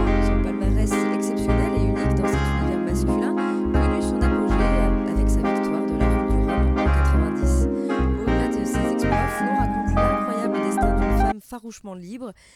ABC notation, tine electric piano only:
X:1
M:4/4
L:1/16
Q:"Swing 16ths" 1/4=106
K:Fm
V:1 name="Tine electric piano"
[A,CEG]4 z2 [A,CEG]3 z [A,CEG]3 z2 [A,CEG] | z2 [A,CEF]2 z [A,CEF]3 z2 [A,CEA]3 z [A,CEF] z | [A,CEG]4 z2 [A,CEG]3 z [A,CEG]3 z2 [A,CEG] | z2 [A,CEF]2 [Fd] [DB]2 [CA]2 z [B,CEG]3 z [B,CEG] z |
z2 [G,A,CE]4- [G,A,CE] z2 [A,CEG]2 z [A,CEG] [A,CEG]3 |]